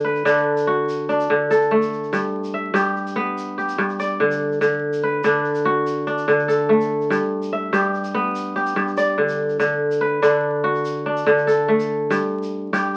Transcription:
Already playing: kora D3 D5
0.04 kora B4
0.15 shaker
0.25 kora D3 D4, shaker
0.37 shaker
0.57 shaker
0.67 kora F#4
0.89 shaker
1.09 kora D4, shaker
1.20 shaker
1.30 kora D3
1.51 kora A4, shaker
1.61 shaker
1.71 kora A3
1.82 shaker
1.93 shaker
2.03 shaker
2.13 kora G2, shaker
2.44 shaker
2.54 kora E5
2.74 kora G2 G4, shaker
2.96 shaker
3.07 shaker
3.16 kora B3
3.38 shaker
3.58 kora G4, shaker
3.69 shaker
3.78 kora G2, shaker
3.89 shaker
4.00 kora D5, shaker
4.20 kora D3
4.31 shaker
4.52 shaker
4.61 kora D3, shaker
4.93 shaker
5.03 kora B4
5.24 kora D3 D4, shaker
5.44 shaker
5.55 shaker
5.65 kora F#4
5.87 shaker
6.07 kora D4, shaker
6.18 shaker
6.28 kora D3, shaker
6.39 shaker
6.48 kora A4, shaker
6.69 kora A3
6.81 shaker
7.01 shaker
7.10 kora G2, shaker
7.42 shaker
7.53 kora E5
7.73 kora G2 G4, shaker
7.94 shaker
8.04 shaker
8.14 kora B3
8.35 shaker
8.56 kora G4, shaker
8.66 shaker
8.76 kora G2, shaker
8.87 shaker
8.97 kora D5, shaker
9.18 kora D3
9.29 shaker
9.49 shaker
9.60 kora D3, shaker
9.91 shaker
10.01 kora B4
10.22 kora D3 D4, shaker
10.64 kora F#4
10.75 shaker
10.85 shaker
11.06 kora D4
11.17 shaker
11.26 kora D3, shaker
11.38 shaker
11.47 kora A4, shaker
11.68 kora A3
11.80 shaker
12.10 kora G2, shaker
12.43 shaker
12.73 kora G2 G4, shaker

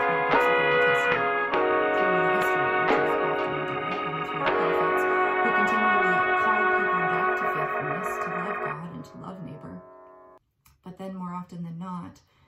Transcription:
Already playing: fingered electric bass C#2, upright piano C#3 B3 C#4 G#4 B4 F5, saxophone section B3 F4 G#4, tonewheel organ G#4 F5 C#6
0.31 fingered electric bass D#2, upright piano B3 C#4 F4 G#4 A#5, saxophone section B4, snare, clap, closed hi-hat
0.35 saxophone section F4 G#4
0.71 closed hi-hat
1.12 fingered electric bass F1, saxophone section G#4, kick, closed hi-hat
1.51 fingered electric bass F#1, upright piano C#4 D#4 F#4 G#4 A#4, tonewheel organ F#5 A#5 D#6, kick, closed hi-hat
1.56 saxophone section A#3 D#4 F#4
1.98 closed hi-hat
2.42 kick, closed hi-hat
2.88 fingered electric bass G#1, upright piano C#4 D#4 F#4 G#4 A#4, snare, clap, closed hi-hat
3.39 closed hi-hat
3.91 fingered electric bass F1, closed hi-hat
4.40 upright piano C#4 D#4
4.47 fingered electric bass F#1, upright piano F#2 F#4 G#4, tonewheel organ A#3 F#4 G#4 D#5, saxophone section F#4, kick, clap, floor tom, crash
4.54 upright piano A#4

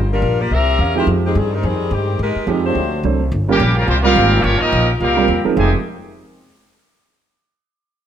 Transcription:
Already playing: upright bass G1
0.12 saxophone section G3 D4 F4 A#4
0.22 upright bass A#1
0.40 saxophone section A#3 F4 G4 D5
0.51 upright bass C2, saxophone section C4 G4 A#4 E5
0.79 upright bass E2, saxophone section C#4 G4 A#4 F5
0.95 grand piano F3 G#3 C4 D#4 G4, saxophone section E4 A#4 C5 G5
1.07 upright bass F2
1.25 saxophone section D#3 G#3 C4 G4
1.35 upright bass G2, saxophone section D#3 G3 C4 G#4
1.53 saxophone section G3 C4 D#4 A#4
1.63 upright bass F2, saxophone section D#3 G3 C4 G#4
1.91 upright bass G2, saxophone section D#3 G#3 C4 G4
2.19 upright bass G#2, saxophone section G#3 D#4 G4 A#4
2.36 muted upright bass stroke
2.47 upright bass F2, saxophone section D#3 G3 C4 G#4, grand piano F3 G#3 C4 D#4 G4
2.65 trombone section F#3 A3 C4, saxophone section A3 D4 F#4 C5
2.75 upright bass D2
3.03 upright bass C2, grand piano F#3 A3 C4 D4 C5
3.32 upright bass G1
3.48 trombone section A#2 C#3 G3, grand piano G3 A#3 C#4 F4 A#4, trumpet section A#3 C#4 G4
3.60 upright bass A#1
3.74 trombone section C#3 F3 A#3, trumpet section G3 C#4 F4 A#4
3.86 upright bass C2, trombone section F3 G3 C4, trumpet section A#3 F4 G4 C5
4.02 trombone section G3 A#3 F4, grand piano G3 A#3 C4 F4 A#4, trumpet section C4 G4 A#4 F5
4.16 upright bass G#1
4.42 upright bass G1, trombone section F3 A#3 C#4, trumpet section A#3 F4 G4 C#5
4.58 trombone section F3 A#3 D#4, trumpet section C#4 G4 A#4 D#5, muted upright bass stroke
4.72 upright bass A#1
4.99 upright bass C2, trombone section G3 A#3 F4, trumpet section C4 G4 A#4 F5
5.17 grand piano G3 A#3 C4 F4 A#4
5.28 upright bass D#2
5.44 grand piano F3 G#3 C4 D#4 A#4, muted upright bass stroke
5.56 upright bass F1, trombone section F2 C3 D#3 G#3, grand piano F3 G#3 C4 D#4 G4, trumpet section D#4 G4 C5 G#5

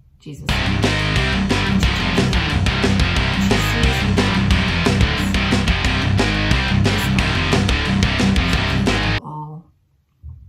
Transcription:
0.49 picked electric bass C1, distorted electric guitar C2 G2 C3, kick, crash
0.64 picked electric bass C1, distorted electric guitar C2 G2, crash
0.81 picked electric bass G#1, distorted electric guitar G#2 D#3 G#3, snare, crash
0.99 crash
1.16 picked electric bass C2, distorted electric guitar C3 G3 C4, kick, crash
1.33 picked electric bass C1, distorted electric guitar C2 G2, crash
1.49 picked electric bass G1, distorted electric guitar G2 D3 G3, snare, crash
1.66 picked electric bass C1, distorted electric guitar C2 G2, crash
1.82 picked electric bass C1, distorted electric guitar C2 G2 C3, kick, crash
2.00 picked electric bass F1, distorted electric guitar F2 C3 F3, crash
2.16 picked electric bass C1, distorted electric guitar C2 G2, snare, crash
2.33 picked electric bass D1, distorted electric guitar D2 A2 D3, kick, crash
2.50 picked electric bass C1, distorted electric guitar C2 G2, crash
2.66 picked electric bass C1, distorted electric guitar C2 G2 C3, kick, crash
2.82 picked electric bass C1, distorted electric guitar C2 G2, snare, crash
2.99 picked electric bass F1, distorted electric guitar F2 C3 F3, kick, crash
3.16 picked electric bass C1, distorted electric guitar C2 G2 C3, kick, crash
3.33 picked electric bass C1, distorted electric guitar C2 G2, crash
3.50 picked electric bass G#1, distorted electric guitar G#2 D#3 G#3, snare, crash
3.67 crash
3.83 picked electric bass C2, distorted electric guitar C3 G3 C4, kick, crash
3.99 picked electric bass C1, distorted electric guitar C2 G2, crash
4.16 picked electric bass G1, distorted electric guitar G2 D3 G3, snare, crash
4.33 picked electric bass C1, distorted electric guitar C2 G2, crash
4.50 picked electric bass C1, distorted electric guitar C2 G2 C3, kick, crash
4.67 picked electric bass F1, distorted electric guitar F2 C3 F3, crash
4.84 picked electric bass C1, distorted electric guitar C2 G2, snare, crash
5.01 picked electric bass D1, distorted electric guitar D2 A2 D3, kick, crash
5.17 picked electric bass C1, distorted electric guitar C2 G2, crash
5.34 picked electric bass C1, distorted electric guitar C2 G2 C3, kick, crash
5.51 picked electric bass C1, distorted electric guitar C2 G2, snare, crash
5.68 picked electric bass F1, distorted electric guitar F2 C3 F3, kick, crash
5.84 picked electric bass C1, distorted electric guitar C2 G2 C3, kick, crash
6.01 picked electric bass C1, distorted electric guitar C2 G2, crash
6.17 picked electric bass G#1, distorted electric guitar G#2 D#3 G#3, snare, crash
6.34 crash
6.51 picked electric bass C2, distorted electric guitar C3 G3 C4, kick, crash
6.68 picked electric bass C1, distorted electric guitar C2 G2, crash
6.84 picked electric bass G1, distorted electric guitar G2 D3 G3, snare, crash
7.01 picked electric bass C1, distorted electric guitar C2 G2, crash
7.18 picked electric bass C1, distorted electric guitar C2 G2 C3, kick, crash
7.35 picked electric bass F1, distorted electric guitar F2 C3 F3, crash
7.51 picked electric bass C1, distorted electric guitar C2 G2, snare, crash
7.68 picked electric bass D1, distorted electric guitar D2 A2 D3, kick, crash
7.85 picked electric bass C1, distorted electric guitar C2 G2, crash
8.03 picked electric bass C1, distorted electric guitar C2 G2 C3, kick, crash
8.18 picked electric bass C1, distorted electric guitar C2 G2, snare, crash
8.36 picked electric bass F1, distorted electric guitar F2 C3 F3, kick, crash
8.53 picked electric bass C1, distorted electric guitar C2 G2 C3, kick, crash
8.70 picked electric bass C1, distorted electric guitar C2 G2, crash
8.86 picked electric bass G#1, distorted electric guitar G#2 D#3 G#3, snare, crash
9.03 crash

